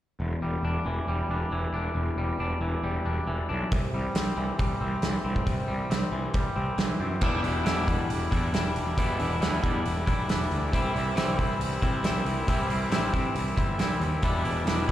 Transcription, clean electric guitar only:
0.21 E2
0.42 G3
0.65 D4
0.86 E3
1.08 G3
1.31 D4
1.52 E3
1.74 D4
1.95 E2
2.18 G3
2.40 D4
2.62 E3
2.84 G3
3.06 D4
3.27 E3
3.49 D4
3.72 C3
3.94 G3
4.15 C4
4.37 E3
4.59 G3
4.81 C4
5.03 E3
5.24 C4
5.46 C3
5.68 G3
5.90 C4
6.12 E3
6.34 G3
6.56 C4
6.78 E3
7.00 C4
7.21 E2 B2 E3 G3 D4 E4
7.42 E3 G3 D4 E4
7.65 E2 B2 E3 G3 D4 E4
7.87 E3 G3 D4 E4
8.31 E3 G3 D4 E4
8.53 E3 G3 D4 E4
8.97 E2 B2 E3 G3 D4 E4
9.19 E3 G3 D4 E4
9.41 E2 B2 E3 G3 D4 E4
9.63 E3 G3 D4 E4
10.06 E3 G3 D4 E4
10.28 E3 G3 D4 E4
10.72 C3 E3 G3 C4 E4
10.93 G3 C4 E4
11.15 C3 E3 G3 C4 E4
11.38 G3 C4 E4
11.82 G3 C4 E4
12.03 E3 G3 C4 E4
12.47 C3 E3 G3 C4 E4
12.69 G3 C4 E4
12.90 C3 E3 G3 C4 E4
13.13 G3 C4 E4
13.57 G3 C4 E4
13.78 E3 G3 C4 E4
14.22 E2 B2 E3 G3 D4 E4
14.44 E3 G3 D4 E4
14.66 E2 B2 E3 G3 D4 E4
14.88 E4

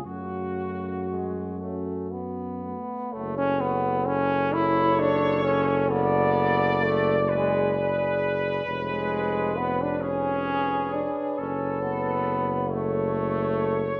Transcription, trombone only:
0.05 C#3
1.10 G#3
1.61 A3
2.11 B3
3.12 A3
3.38 C#4
3.60 B3
4.07 C#4
4.53 E4
4.99 D4
5.44 C#4
5.91 B3
6.84 A3
7.30 G#3
8.66 G#3
9.58 B3
9.82 D4
10.03 C#4
10.93 D4
11.38 C#4
11.82 B3
12.71 A3

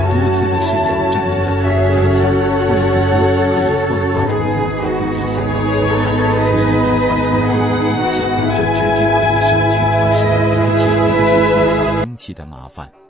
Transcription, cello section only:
0.07 F#4
0.60 E4
1.13 F#4
1.66 G#4
2.19 A4
2.72 A4
4.32 G#4
4.85 F#4
5.37 G#4
5.90 A4
6.43 B4
7.48 G#4
8.01 F#4
8.53 E4
10.63 G#4
11.15 B4
11.67 G#4

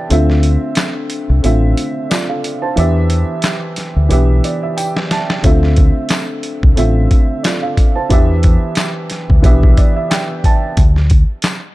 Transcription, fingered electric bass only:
0.11 D2
1.30 C2
1.44 A1
2.78 E2
3.96 D2
4.11 B1
5.44 D2
6.63 C2
6.78 A1
8.11 E2
9.30 D2
9.44 B1
10.78 D2

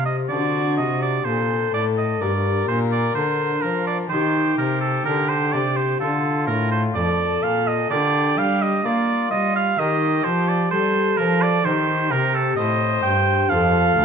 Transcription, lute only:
Already playing: C3 D4 F4
0.32 D3 C4 D4 F#4
0.80 C3
1.27 A#2
1.74 A2
2.21 G2 A#3 D4 G4
2.70 A#2
3.17 D3
3.65 F3
4.12 D#3 A#3 D#4 G4
4.60 C3
5.07 D3
5.54 C3
6.01 D3 D4 F4 A4
6.49 A2
6.96 F2
7.43 A#2
7.91 D3 D4 F4 A#4
8.39 G3
8.85 A#3
9.32 G3
9.79 D#3 A#3 G4 A#4
10.27 F3
10.73 G3
11.20 F3
11.67 D#3 C4 G4
12.12 C3
12.58 A2
13.05 G2
13.51 F2 C4 F4 A4
13.98 D2

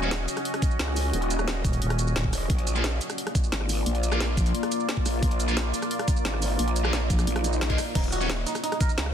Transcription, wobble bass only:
Already playing: D#1
0.79 C#2
1.13 D#1
2.33 D#1
2.50 A#1
3.52 G#1
3.86 A#1
5.06 A#1
5.23 A#1
6.25 G#1
6.59 A#1
7.27 A#1
7.95 D#1
8.98 C#2

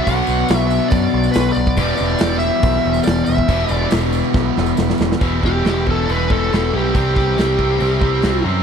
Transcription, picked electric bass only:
0.07 B1
0.28 B1
0.50 B1
0.92 F#2
1.14 B1
1.36 B1
1.57 B1
1.77 E1
2.01 E1
2.21 E1
2.63 B1
2.85 E1
3.07 E1
3.28 E1
3.48 E1
3.70 E1
3.92 E1
4.35 B1
4.58 E1
4.78 E1
5.00 E1
5.21 E1
5.43 E1
5.65 E1
5.87 E1
6.09 E1
6.30 E1
6.52 E1
6.73 B1
6.95 C2
7.38 C2
7.81 C2
8.23 C2
8.44 F#2

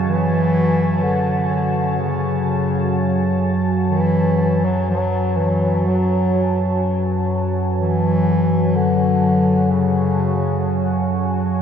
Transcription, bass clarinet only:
0.06 E3
1.02 D3
2.00 C#3
3.91 E3
4.65 F#3
4.90 F#3
5.37 E3
5.88 F#3
7.79 E3
8.75 D3
9.71 C#3

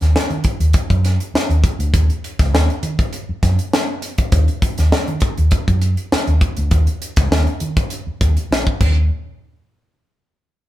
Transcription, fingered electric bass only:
0.01 D#2
0.15 muted fingered electric bass stroke
0.30 D#3
0.60 D#2
0.74 muted fingered electric bass stroke
0.90 F#2
1.34 muted fingered electric bass stroke
1.49 D#2
1.79 D2
1.94 D#2
2.40 C#2
2.53 D#2
2.83 D#3
3.29 muted fingered electric bass stroke
3.43 F#2
4.33 D#2
4.79 D#2
5.08 D#3
5.38 D#2
5.52 muted fingered electric bass stroke
5.68 F#2
6.12 muted fingered electric bass stroke
6.28 D#2
6.58 D2
6.71 D#2
7.17 C#2
7.31 D#2
7.61 D#3
8.07 muted fingered electric bass stroke
8.21 D#2
8.51 A#1
8.80 D#2

